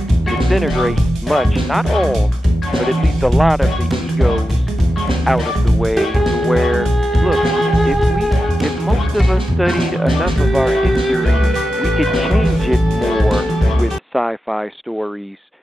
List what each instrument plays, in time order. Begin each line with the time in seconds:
0.08 analog synth bass E2, muted clean electric guitar stroke, kick, closed hi-hat, low conga
0.26 clean electric guitar G#3 D4 F#4 C#5, tenor saxophone F#4, closed hi-hat
0.37 analog synth bass B1, snare, high conga
0.56 clean electric guitar G3, muted clean electric guitar stroke, closed hi-hat
0.67 analog synth bass E1, clean electric guitar G#3 D4 F#4 D5, muted clean electric guitar stroke, snare, open hi-hat, high conga
0.85 analog synth bass D#1, clean electric guitar G#3, muted clean electric guitar stroke, closed hi-hat
0.97 analog synth bass E1, clean electric guitar E3, kick, closed hi-hat, muted conga
1.15 closed hi-hat
1.26 analog synth bass E2, clean electric guitar G#3 D4 F#4 C#5, muted clean electric guitar stroke, closed hi-hat, muted conga
1.45 analog synth bass E2, clean electric guitar G#3, kick, closed hi-hat
1.56 snare, high conga
1.74 clean electric guitar E3, muted clean electric guitar stroke, closed hi-hat
1.85 analog synth bass D2, clean electric guitar G#3 D4 F#4 C#5, muted clean electric guitar stroke, closed hi-hat
2.03 clean electric guitar G3, muted clean electric guitar stroke, closed hi-hat
2.14 analog synth bass B1, muted clean electric guitar stroke, closed hi-hat, muted conga
2.32 muted clean electric guitar stroke, closed hi-hat
2.44 analog synth bass E2, clean electric guitar G#3, kick, closed hi-hat
2.62 clean electric guitar G#3 D4 F#4 C#5, closed hi-hat
2.72 clean electric guitar G#3 D4 F#4 C#5, muted clean electric guitar stroke, snare, high conga
2.91 clean electric guitar E3, closed hi-hat
3.02 analog synth bass D2, clean electric guitar E3, muted clean electric guitar stroke, kick, snare, open hi-hat, high conga
3.20 analog synth bass D#1, muted clean electric guitar stroke, closed hi-hat
3.32 analog synth bass E1, clean electric guitar E3, kick, closed hi-hat, muted conga
3.50 closed hi-hat
3.61 analog synth bass E2, clean electric guitar G#3 D4 F#4 C#5, kick, closed hi-hat, muted conga
3.80 analog synth bass E2, muted clean electric guitar stroke, closed hi-hat
3.91 muted clean electric guitar stroke, snare, high conga
4.09 clean electric guitar E3, muted clean electric guitar stroke, closed hi-hat
4.20 analog synth bass D2, clean electric guitar G3 G#3 D4 F#4 C#5, kick, closed hi-hat
4.38 muted clean electric guitar stroke, closed hi-hat
4.49 analog synth bass B1, muted clean electric guitar stroke, kick, closed hi-hat, muted conga
4.67 clean electric guitar G#3, muted clean electric guitar stroke, closed hi-hat
4.78 analog synth bass E2, muted clean electric guitar stroke, kick, closed hi-hat, low conga
4.96 clean electric guitar G#3 D4 F#4 C#5, closed hi-hat
5.07 analog synth bass D2, snare, high conga
5.26 clean electric guitar E3, muted clean electric guitar stroke, closed hi-hat
5.38 clean electric guitar G#3 D4 F#4 D5, muted clean electric guitar stroke, snare, open hi-hat, high conga
5.55 analog synth bass B1, clean electric guitar G#3, muted clean electric guitar stroke, closed hi-hat
5.67 analog synth bass E1, clean electric guitar E3, kick, closed hi-hat, muted conga
5.84 closed hi-hat
5.96 analog synth bass E2, clean electric guitar G#3 D4 F#4 C#5, alto saxophone G4, muted clean electric guitar stroke, closed hi-hat, muted conga
6.14 analog synth bass E2, clean electric guitar G#3, alto saxophone G#4, kick, closed hi-hat
6.26 snare, high conga
6.43 clean electric guitar E3, muted clean electric guitar stroke, closed hi-hat
6.54 analog synth bass D2, clean electric guitar G#3 D4 F#4 C#5, alto saxophone G#4, muted clean electric guitar stroke, closed hi-hat
6.73 clean electric guitar G3, muted clean electric guitar stroke, closed hi-hat
6.85 analog synth bass B1, muted clean electric guitar stroke, closed hi-hat, muted conga
7.02 muted clean electric guitar stroke, closed hi-hat
7.14 analog synth bass E2, clean electric guitar G#3, kick, closed hi-hat
7.32 clean electric guitar G#3 D4 F#4 C#5, closed hi-hat
7.43 clean electric guitar G3 C#4 F4 C5, muted clean electric guitar stroke, snare, high conga
7.55 clean electric guitar G#3 D4 F#4 C#5
7.61 clean electric guitar E3, closed hi-hat
7.73 analog synth bass D2, clean electric guitar E3, muted clean electric guitar stroke, kick, snare, open hi-hat, high conga
7.90 analog synth bass D#1, muted clean electric guitar stroke, closed hi-hat
8.01 analog synth bass E1, clean electric guitar E3, kick, closed hi-hat, muted conga
8.21 closed hi-hat
8.31 analog synth bass E2, clean electric guitar G#3 D4 F#4 C#5, kick, closed hi-hat, muted conga
8.48 analog synth bass E2, muted clean electric guitar stroke, closed hi-hat
8.60 muted clean electric guitar stroke, snare, high conga
8.78 clean electric guitar E3, muted clean electric guitar stroke, closed hi-hat
8.89 analog synth bass D2, clean electric guitar G3 G#3 D4 F#4 C#5, kick, closed hi-hat, low conga
9.08 muted clean electric guitar stroke, closed hi-hat
9.19 analog synth bass B1, tenor saxophone F#4, muted clean electric guitar stroke, kick, snare, muted conga
9.36 clean electric guitar G#3, muted clean electric guitar stroke, snare
9.48 analog synth bass E2, muted clean electric guitar stroke, low conga
9.65 clean electric guitar G#3 D4 F#4 C#5, tenor saxophone F#4, snare
9.77 snare, high conga
9.95 clean electric guitar E3, muted clean electric guitar stroke
10.07 analog synth bass D2, clean electric guitar G#3 D4 F#4 D5, muted clean electric guitar stroke, snare, high conga
10.25 analog synth bass G#1, clean electric guitar G#3, muted clean electric guitar stroke, snare
10.36 analog synth bass A1, string section G3 B3 C#4 A4, clean electric guitar A3, alto saxophone G4, kick, closed hi-hat, muted conga
10.55 closed hi-hat
10.65 clean electric guitar B3 E4 G4 C#5, muted clean electric guitar stroke, closed hi-hat, muted conga
10.83 analog synth bass B1, clean electric guitar B3, kick, closed hi-hat
10.95 snare, high conga
11.12 clean electric guitar E3, muted clean electric guitar stroke, closed hi-hat
11.24 analog synth bass C#2, clean electric guitar B3 E4 G4 C#5, alto saxophone B4, muted clean electric guitar stroke, kick, closed hi-hat
11.42 clean electric guitar G3, muted clean electric guitar stroke, closed hi-hat
11.53 tenor saxophone G4, alto saxophone B4, muted clean electric guitar stroke, closed hi-hat, muted conga
11.72 muted clean electric guitar stroke, closed hi-hat
11.83 analog synth bass A1, clean electric guitar A3, tenor saxophone G4, closed hi-hat
12.02 clean electric guitar B3 E4 G4 C#5, closed hi-hat
12.13 clean electric guitar B3 E4 G4 C#5, tenor saxophone G4, muted clean electric guitar stroke, snare, high conga
12.31 analog synth bass C#2, clean electric guitar E3, kick, closed hi-hat
12.42 analog synth bass G1, clean electric guitar E3, muted clean electric guitar stroke, snare, open hi-hat, high conga
12.59 analog synth bass G#1, alto saxophone A4, muted clean electric guitar stroke, closed hi-hat
12.71 analog synth bass A1, clean electric guitar E3, string section G4, kick, closed hi-hat, muted conga
12.90 closed hi-hat
13.02 clean electric guitar A3 B3 E4 G4 C#5, closed hi-hat, muted conga
13.19 analog synth bass B1, muted clean electric guitar stroke, kick, closed hi-hat
13.31 muted clean electric guitar stroke, snare, high conga
13.49 clean electric guitar E3, muted clean electric guitar stroke, closed hi-hat
13.61 analog synth bass C#2, clean electric guitar G3 B3 E4 G4 C#5, kick, closed hi-hat
13.79 muted clean electric guitar stroke, closed hi-hat
13.90 tenor saxophone G4, muted clean electric guitar stroke, closed hi-hat, muted conga